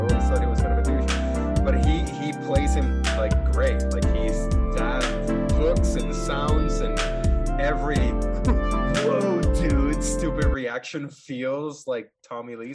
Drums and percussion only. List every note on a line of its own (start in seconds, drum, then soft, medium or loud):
0.09 kick loud
0.09 closed hi-hat medium
0.36 closed hi-hat medium
0.58 kick medium
0.58 cross-stick medium
0.58 closed hi-hat medium
0.85 closed hi-hat medium
1.08 clap loud
1.08 closed hi-hat medium
1.35 closed hi-hat soft
1.56 kick loud
1.56 closed hi-hat medium
1.83 kick loud
1.83 closed hi-hat soft
2.07 closed hi-hat medium
2.33 closed hi-hat medium
2.55 kick medium
2.55 closed hi-hat medium
3.04 clap loud
3.04 closed hi-hat medium
3.31 kick medium
3.31 cross-stick loud
3.31 closed hi-hat soft
3.53 closed hi-hat soft
3.53 open hi-hat medium
3.67 closed hi-hat soft
3.80 closed hi-hat medium
3.91 closed hi-hat medium
4.02 kick loud
4.02 closed hi-hat medium
4.28 closed hi-hat soft
4.51 kick medium
4.51 closed hi-hat soft
4.78 closed hi-hat medium
5.01 clap loud
5.01 closed hi-hat medium
5.27 closed hi-hat soft
5.49 kick loud
5.49 closed hi-hat medium
5.76 kick loud
5.76 closed hi-hat soft
6.00 closed hi-hat medium
6.25 closed hi-hat medium
6.48 kick medium
6.48 closed hi-hat medium
6.97 clap loud
6.97 closed hi-hat medium
7.24 kick medium
7.24 closed hi-hat medium
7.46 closed hi-hat medium
7.96 kick loud
7.96 closed hi-hat medium
8.22 closed hi-hat medium
8.45 kick medium
8.45 closed hi-hat medium
8.71 closed hi-hat medium
8.95 clap loud
8.95 closed hi-hat medium
9.21 closed hi-hat soft
9.43 kick loud
9.43 closed hi-hat medium
9.70 kick medium
9.70 closed hi-hat soft
9.93 closed hi-hat medium
10.19 closed hi-hat medium
10.42 kick medium
10.42 closed hi-hat medium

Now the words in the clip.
I always thought he was kind of a douche, but he he plays him like great. Like he's that looks and sounds and every whoa dude stupid reaction feels like Tommy Lee.